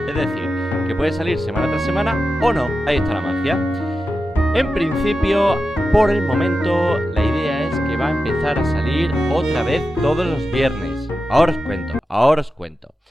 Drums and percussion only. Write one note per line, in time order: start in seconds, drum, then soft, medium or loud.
0.15 frame drum medium
0.71 frame drum medium
1.00 frame drum soft
1.27 frame drum medium
1.56 frame drum medium
2.11 frame drum medium
2.67 frame drum medium
2.95 frame drum medium
3.51 frame drum medium
4.07 frame drum medium
4.35 frame drum medium
4.91 frame drum medium
5.20 frame drum soft
5.48 frame drum medium
5.76 frame drum medium
6.32 frame drum medium
6.60 frame drum soft
6.88 frame drum medium
7.16 frame drum medium
7.72 frame drum medium
8.01 frame drum soft
8.28 frame drum medium
8.56 frame drum medium
9.13 frame drum medium
9.69 frame drum medium
9.97 frame drum medium
10.53 frame drum medium
11.09 frame drum medium
11.38 frame drum medium
11.93 frame drum medium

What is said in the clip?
Es decir, que puede salir semana tras semana o no, ahí está la magia. En principio, por el momento, la idea es que va a empezar a salir otra vez todos los viernes. Ahora os cuento, ahora os cuento.